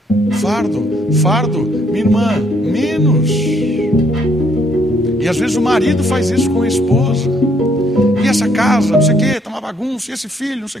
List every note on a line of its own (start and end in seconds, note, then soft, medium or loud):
0.10 2.02 G#2 soft
0.26 0.53 B3 soft
0.42 0.70 G#4 soft
0.58 0.86 D#4 soft
0.75 1.02 B3 soft
0.91 1.19 G#4 soft
1.08 1.35 D#3 soft
1.25 1.51 B3 soft
1.42 1.68 G#4 soft
1.57 1.83 D#4 soft
1.73 1.99 B3 soft
1.88 2.14 G#4 soft
2.04 3.88 G#2 soft
2.19 2.46 B3 soft
2.36 2.62 G#4 soft
2.51 2.77 D#4 soft
2.65 2.92 B3 soft
2.82 3.08 G#4 soft
2.98 3.23 D#3 soft
3.14 3.39 B3 soft
3.29 3.55 G#4 soft
3.46 3.71 D#4 soft
3.61 3.86 B3 soft
3.78 3.94 G#4 soft
3.93 5.83 D#2 soft
4.09 4.34 A#3 soft
4.24 4.50 F#4 soft
4.40 4.66 D#4 soft
4.56 4.82 A#3 soft
4.73 4.99 F#4 soft
4.89 5.15 A#2 soft
5.05 5.31 A#3 soft
5.20 5.47 F#4 soft
5.36 5.63 D#4 soft
5.54 5.81 A#3 soft
5.69 5.87 F#4 soft
5.86 7.92 F#2 soft
6.04 6.31 A#3 soft
6.20 6.48 F#4 soft
6.37 6.66 C#4 soft
6.55 6.84 A#3 soft
6.73 7.01 F#4 soft
6.91 7.19 C#3 soft
7.08 7.36 A#3 soft
7.25 7.54 F#4 soft
7.42 7.71 C#4 soft
7.59 7.89 A#3 soft
7.59 7.95 A#4 soft
7.78 7.96 F#4 soft
7.95 9.34 G#2 soft
7.95 8.95 B4 medium
8.14 8.40 G#3 soft
8.29 8.56 D#4 soft
8.44 8.72 B3 soft
8.62 8.88 G#3 soft
8.79 9.05 D#4 soft
8.93 9.21 D#3 soft
8.93 9.34 D#5 medium
9.10 9.34 G#3 soft
9.28 9.34 D#4 soft